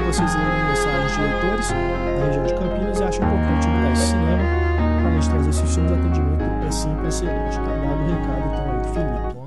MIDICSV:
0, 0, Header, 1, 6, 480
1, 0, Start_track
1, 0, Tempo, 760456
1, 113, Time_signature, 4, 2, 24, 8
1, 2035, Tempo, 783290
1, 3475, Tempo, 843882
1, 5619, End_track
2, 0, Start_track
2, 0, Title_t, "Harp"
2, 0, Program_c, 0, 46
2, 0, Note_on_c, 0, 68, 85
2, 0, Note_on_c, 0, 70, 95
2, 0, Note_on_c, 0, 73, 70
2, 0, Note_on_c, 0, 77, 72
2, 0, Note_on_c, 0, 80, 71
2, 108, Note_on_c, 0, 65, 99
2, 119, Note_off_c, 0, 68, 0
2, 132, Note_off_c, 0, 70, 0
2, 132, Note_off_c, 0, 73, 0
2, 344, Note_on_c, 0, 68, 65
2, 458, Note_off_c, 0, 68, 0
2, 466, Note_on_c, 0, 68, 76
2, 577, Note_off_c, 0, 65, 0
2, 584, Note_on_c, 0, 65, 90
2, 697, Note_off_c, 0, 68, 0
2, 705, Note_on_c, 0, 68, 62
2, 825, Note_on_c, 0, 72, 66
2, 1060, Note_off_c, 0, 65, 0
2, 1068, Note_on_c, 0, 65, 101
2, 1182, Note_off_c, 0, 72, 0
2, 1190, Note_on_c, 0, 72, 65
2, 1304, Note_on_c, 0, 75, 70
2, 1538, Note_off_c, 0, 65, 0
2, 1546, Note_on_c, 0, 65, 91
2, 1659, Note_off_c, 0, 72, 0
2, 1667, Note_on_c, 0, 72, 70
2, 1777, Note_off_c, 0, 68, 0
2, 1784, Note_on_c, 0, 68, 68
2, 1856, Note_off_c, 0, 80, 0
2, 2030, Note_on_c, 0, 63, 91
2, 2051, Note_off_c, 0, 65, 0
2, 2051, Note_off_c, 0, 68, 0
2, 2052, Note_off_c, 0, 72, 0
2, 2053, Note_off_c, 0, 77, 0
2, 2502, Note_off_c, 0, 63, 0
2, 2509, Note_on_c, 0, 63, 86
2, 2750, Note_on_c, 0, 70, 62
2, 2978, Note_off_c, 0, 63, 0
2, 2985, Note_on_c, 0, 63, 82
2, 3103, Note_off_c, 0, 70, 0
2, 3110, Note_on_c, 0, 70, 58
2, 3228, Note_on_c, 0, 85, 58
2, 3469, Note_off_c, 0, 63, 0
2, 3476, Note_on_c, 0, 63, 74
2, 3579, Note_off_c, 0, 70, 0
2, 3586, Note_on_c, 0, 70, 59
2, 3698, Note_off_c, 0, 75, 0
2, 3699, Note_on_c, 0, 66, 59
2, 3942, Note_on_c, 0, 68, 74
2, 3963, Note_off_c, 0, 70, 0
2, 4308, Note_on_c, 0, 73, 59
2, 4421, Note_off_c, 0, 68, 0
2, 4428, Note_on_c, 0, 68, 68
2, 4542, Note_off_c, 0, 73, 0
2, 4549, Note_on_c, 0, 73, 56
2, 4674, Note_on_c, 0, 75, 57
2, 4911, Note_off_c, 0, 68, 0
2, 4917, Note_on_c, 0, 68, 69
2, 5029, Note_off_c, 0, 75, 0
2, 5035, Note_on_c, 0, 75, 58
2, 5156, Note_on_c, 0, 78, 51
2, 5391, Note_off_c, 0, 68, 0
2, 5398, Note_on_c, 0, 68, 73
2, 5464, Note_off_c, 0, 85, 0
2, 5510, Note_off_c, 0, 75, 0
2, 5517, Note_on_c, 0, 75, 57
2, 5619, Note_off_c, 0, 63, 0
2, 5619, Note_off_c, 0, 66, 0
2, 5619, Note_off_c, 0, 68, 0
2, 5619, Note_off_c, 0, 73, 0
2, 5619, Note_off_c, 0, 75, 0
2, 5619, Note_off_c, 0, 78, 0
2, 5619, End_track
3, 0, Start_track
3, 0, Title_t, "Felt piano"
3, 0, Program_c, 1, 0
3, 0, Control_c, 1, 64, 127
3, 0, Note_on_c, 1, 53, 64
3, 0, Note_on_c, 1, 61, 71
3, 0, Note_on_c, 1, 68, 59
3, 0, Note_on_c, 1, 77, 66
3, 114, Note_on_c, 1, 41, 82
3, 115, Note_off_c, 1, 68, 0
3, 126, Control_c, 1, 64, 0
3, 128, Note_off_c, 1, 61, 0
3, 128, Note_off_c, 1, 77, 0
3, 131, Note_off_c, 1, 53, 0
3, 214, Control_c, 1, 64, 127
3, 274, Note_on_c, 1, 60, 66
3, 432, Note_on_c, 1, 68, 62
3, 526, Note_off_c, 1, 60, 0
3, 583, Note_on_c, 1, 72, 72
3, 686, Note_off_c, 1, 68, 0
3, 746, Note_on_c, 1, 75, 60
3, 843, Note_off_c, 1, 72, 0
3, 904, Note_on_c, 1, 68, 55
3, 1006, Note_off_c, 1, 75, 0
3, 1047, Note_off_c, 1, 41, 0
3, 1065, Note_on_c, 1, 48, 62
3, 1165, Note_off_c, 1, 68, 0
3, 1230, Note_on_c, 1, 60, 63
3, 1326, Note_off_c, 1, 48, 0
3, 1395, Note_on_c, 1, 68, 65
3, 1487, Note_off_c, 1, 60, 0
3, 1545, Note_on_c, 1, 72, 69
3, 1649, Note_off_c, 1, 68, 0
3, 1709, Note_on_c, 1, 75, 64
3, 1805, Note_off_c, 1, 72, 0
3, 1868, Note_on_c, 1, 68, 64
3, 1969, Note_off_c, 1, 75, 0
3, 2033, Note_off_c, 1, 68, 0
3, 2033, Note_on_c, 1, 39, 74
3, 2046, Control_c, 1, 64, 0
3, 2155, Control_c, 1, 64, 127
3, 2190, Note_on_c, 1, 61, 61
3, 2349, Note_on_c, 1, 66, 58
3, 2448, Note_off_c, 1, 61, 0
3, 2509, Note_on_c, 1, 73, 62
3, 2607, Note_off_c, 1, 66, 0
3, 2669, Note_on_c, 1, 75, 61
3, 2767, Note_off_c, 1, 73, 0
3, 2826, Note_on_c, 1, 66, 51
3, 2926, Note_off_c, 1, 75, 0
3, 2966, Note_off_c, 1, 39, 0
3, 2989, Note_on_c, 1, 46, 53
3, 3084, Note_off_c, 1, 66, 0
3, 3149, Note_on_c, 1, 61, 53
3, 3247, Note_off_c, 1, 46, 0
3, 3307, Note_on_c, 1, 66, 55
3, 3409, Note_off_c, 1, 61, 0
3, 3472, Note_on_c, 1, 75, 59
3, 3564, Note_off_c, 1, 66, 0
3, 3619, Note_off_c, 1, 75, 0
3, 3628, Note_on_c, 1, 75, 54
3, 3785, Note_on_c, 1, 66, 56
3, 3880, Note_off_c, 1, 75, 0
3, 3943, Note_on_c, 1, 44, 58
3, 3946, Note_off_c, 1, 66, 0
3, 3956, Control_c, 1, 64, 0
3, 4054, Control_c, 1, 64, 127
3, 4110, Note_on_c, 1, 63, 50
3, 4276, Note_on_c, 1, 66, 51
3, 4371, Note_off_c, 1, 63, 0
3, 4437, Note_on_c, 1, 75, 52
3, 4535, Note_off_c, 1, 66, 0
3, 4601, Note_on_c, 1, 66, 54
3, 4695, Note_off_c, 1, 75, 0
3, 4762, Note_on_c, 1, 63, 50
3, 4856, Note_off_c, 1, 66, 0
3, 4893, Note_off_c, 1, 44, 0
3, 4924, Note_on_c, 1, 51, 48
3, 5015, Note_off_c, 1, 63, 0
3, 5083, Note_on_c, 1, 63, 50
3, 5175, Note_off_c, 1, 51, 0
3, 5243, Note_on_c, 1, 66, 52
3, 5334, Note_off_c, 1, 63, 0
3, 5401, Note_on_c, 1, 75, 58
3, 5495, Note_off_c, 1, 66, 0
3, 5560, Note_on_c, 1, 66, 49
3, 5619, Note_off_c, 1, 66, 0
3, 5619, Note_off_c, 1, 75, 0
3, 5619, End_track
4, 0, Start_track
4, 0, Title_t, "Analog synth pad"
4, 0, Program_c, 2, 89
4, 0, Note_on_c, 2, 56, 61
4, 0, Note_on_c, 2, 61, 60
4, 0, Note_on_c, 2, 65, 64
4, 88, Note_off_c, 2, 61, 0
4, 99, Note_off_c, 2, 56, 0
4, 105, Note_on_c, 2, 72, 72
4, 107, Note_on_c, 2, 56, 66
4, 111, Note_on_c, 2, 63, 65
4, 116, Note_off_c, 2, 65, 0
4, 2007, Note_off_c, 2, 56, 0
4, 2027, Note_on_c, 2, 75, 67
4, 2028, Note_on_c, 2, 54, 73
4, 2031, Note_off_c, 2, 72, 0
4, 3939, Note_off_c, 2, 63, 0
4, 3942, Note_off_c, 2, 75, 0
4, 3946, Note_on_c, 2, 63, 67
4, 3948, Note_on_c, 2, 75, 60
4, 5619, Note_off_c, 2, 54, 0
4, 5619, Note_off_c, 2, 63, 0
4, 5619, Note_off_c, 2, 75, 0
4, 5619, End_track
5, 0, Start_track
5, 0, Title_t, "Cello"
5, 0, Program_c, 3, 42
5, 0, Note_on_c, 3, 66, 95
5, 103, Note_off_c, 3, 66, 0
5, 106, Note_on_c, 3, 68, 126
5, 1061, Note_on_c, 3, 65, 106
5, 1071, Note_off_c, 3, 68, 0
5, 1547, Note_off_c, 3, 65, 0
5, 2038, Note_on_c, 3, 58, 113
5, 2757, Note_on_c, 3, 65, 103
5, 2766, Note_off_c, 3, 58, 0
5, 2993, Note_on_c, 3, 63, 94
5, 3002, Note_off_c, 3, 65, 0
5, 3114, Note_on_c, 3, 65, 83
5, 3123, Note_off_c, 3, 63, 0
5, 3227, Note_on_c, 3, 63, 82
5, 3236, Note_off_c, 3, 65, 0
5, 3345, Note_on_c, 3, 61, 82
5, 3354, Note_off_c, 3, 63, 0
5, 3463, Note_on_c, 3, 60, 98
5, 3472, Note_off_c, 3, 61, 0
5, 3937, Note_off_c, 3, 60, 0
5, 3941, Note_on_c, 3, 60, 77
5, 4429, Note_on_c, 3, 61, 84
5, 4438, Note_off_c, 3, 60, 0
5, 5619, Note_off_c, 3, 61, 0
5, 5619, End_track
6, 0, Start_track
6, 0, Title_t, "Sub bass"
6, 0, Program_c, 4, 38
6, 0, Note_on_c, 4, 34, 73
6, 105, Note_on_c, 4, 29, 75
6, 114, Note_off_c, 4, 34, 0
6, 2035, Note_on_c, 4, 39, 76
6, 2044, Note_off_c, 4, 29, 0
6, 3940, Note_on_c, 4, 32, 69
6, 3948, Note_off_c, 4, 39, 0
6, 5619, Note_off_c, 4, 32, 0
6, 5619, End_track
0, 0, End_of_file